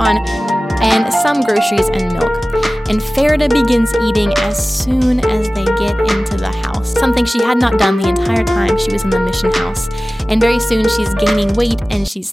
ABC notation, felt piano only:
X:1
M:4/4
L:1/16
Q:1/4=139
K:Dm
V:1 name="Felt piano"
b4 b3 a g2 f4 f2 | A4 B3 A8- A | B4 B3 d8- d | A4 B3 A8- A |
B4 B3 A G2 F4 F2 | A4 B3 A8- A | B4 B3 d8- d |]